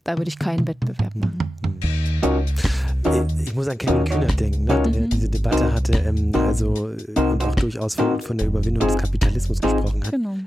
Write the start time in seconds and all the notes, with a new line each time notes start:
0.17 high tom
0.41 high tom
0.58 mid tom
0.82 mid tom
0.99 mid tom
1.23 mid tom
1.40 floor tom
1.64 floor tom
1.81 D#2, crash
2.05 closed hi-hat
2.23 C#2 C#4 D#4 F4 F#4 A#4 C#5, closed hi-hat
2.47 closed hi-hat
2.64 C2, kick, cross-stick, closed hi-hat
2.88 closed hi-hat
3.04 D#2 C#4 D#4 F4 F#4 A#4 C#5, closed hi-hat
3.29 closed hi-hat
3.47 closed hi-hat
3.70 closed hi-hat
3.87 D#2 C#4 D#4 F4 F#4 A#4 C#5, closed hi-hat
4.11 D#4 F#4 C#5, closed hi-hat
4.29 C#2, kick, cross-stick, closed hi-hat
4.53 closed hi-hat
4.69 C#4 D#4 F4 F#4 A#4 C#5, closed hi-hat
4.93 closed hi-hat
5.11 G#1, closed hi-hat
5.35 closed hi-hat
5.51 C2 C4 D#4 F#4 A#4 C5, closed hi-hat
5.76 closed hi-hat
5.93 D#2, kick, cross-stick, closed hi-hat
6.17 closed hi-hat
6.33 A#1 C4 D#4 F#4 A#4 C5, closed hi-hat
6.58 closed hi-hat
6.76 closed hi-hat
6.99 closed hi-hat
7.16 C2 C4 D#4 F#4 A#4 C5, closed hi-hat
7.40 D#4 F#4 C5, closed hi-hat
7.57 kick, cross-stick, closed hi-hat
7.81 closed hi-hat
7.98 C4 D#4 F#4 A#4 C5, closed hi-hat
8.21 F#4 A#4, closed hi-hat
8.39 F1, closed hi-hat
8.63 closed hi-hat
8.80 F#1 C4 D#4 F4 G#4 C5, closed hi-hat
9.05 closed hi-hat
9.21 F1, kick, cross-stick, closed hi-hat
9.45 closed hi-hat
9.62 G#1 C4 D#4 F4 G#4 C5, closed hi-hat
9.87 closed hi-hat
10.04 closed hi-hat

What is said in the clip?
Da würde ich keinen Wettbewerb mhm. machen. Mhm. Ich muss an Kevin Kühnert denken, ne, der mhm. diese Debatte hatte, ähm, also und auch durchaus von, von der Überwindung des Kapitalismus gesprochen hat. Genau.